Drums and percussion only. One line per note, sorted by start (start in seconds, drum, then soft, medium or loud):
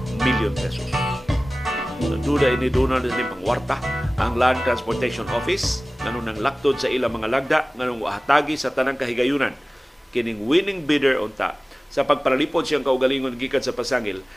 0.06 closed hi-hat soft
0.20 closed hi-hat medium
0.20 high conga soft
0.56 closed hi-hat medium
0.56 low conga medium
0.78 closed hi-hat soft
0.92 closed hi-hat medium
0.92 low conga medium
1.14 closed hi-hat soft
1.29 kick loud
1.29 cross-stick loud
1.29 closed hi-hat medium
1.50 closed hi-hat medium
1.65 closed hi-hat medium
1.87 closed hi-hat soft
1.87 high conga medium
2.01 closed hi-hat medium
2.01 low conga medium
2.23 closed hi-hat medium
2.37 closed hi-hat medium
2.37 low conga medium
2.74 kick loud
2.74 cross-stick medium
2.74 closed hi-hat medium
2.96 closed hi-hat medium
3.09 closed hi-hat medium
3.09 high conga medium
3.46 closed hi-hat medium
3.46 low conga medium
3.68 closed hi-hat medium
3.82 closed hi-hat medium
3.82 low conga medium
4.04 kick medium
4.04 closed hi-hat soft
4.18 kick loud
4.18 cross-stick loud
4.18 closed hi-hat medium
4.40 closed hi-hat medium
4.55 closed hi-hat medium
4.77 high conga soft
4.91 closed hi-hat medium
4.91 low conga medium
5.12 closed hi-hat medium
5.27 closed hi-hat medium
5.27 low conga medium
5.49 closed hi-hat soft
5.63 kick medium
5.63 cross-stick medium
5.63 closed hi-hat medium
5.85 closed hi-hat soft
5.99 closed hi-hat medium
5.99 high conga medium
6.21 closed hi-hat soft
6.35 closed hi-hat medium
6.35 low conga medium
6.57 closed hi-hat medium
6.71 closed hi-hat medium
6.71 low conga medium
7.08 kick loud
7.08 cross-stick loud
7.08 closed hi-hat medium
7.30 closed hi-hat soft
7.44 closed hi-hat medium
7.66 closed hi-hat soft
7.66 high conga soft
7.80 closed hi-hat medium
7.80 low conga medium
8.02 closed hi-hat medium
8.16 closed hi-hat medium
8.16 low conga medium
8.53 kick loud
8.53 cross-stick medium
8.53 closed hi-hat medium
8.53 high conga soft
8.74 closed hi-hat medium
8.88 closed hi-hat medium
9.11 high conga medium
9.25 closed hi-hat medium
9.25 high conga soft
9.25 low conga medium
9.47 closed hi-hat medium
9.61 closed hi-hat medium
9.61 low conga medium
9.83 kick medium
9.83 closed hi-hat soft
9.97 kick loud
9.97 cross-stick loud
9.97 closed hi-hat medium
10.19 closed hi-hat soft
10.33 open hi-hat medium
10.33 high conga medium
10.55 closed hi-hat soft
10.55 high conga soft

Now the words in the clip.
million pesos. So duda ini duna na ni pangwarta ang Land Transportation Office nganong nang laktod sa ilang mga lagda nganong hatagi sa tanang kahigayunan kining winning bidder unta sa pagparalipod siyang kaugalingon gikan sa pasangil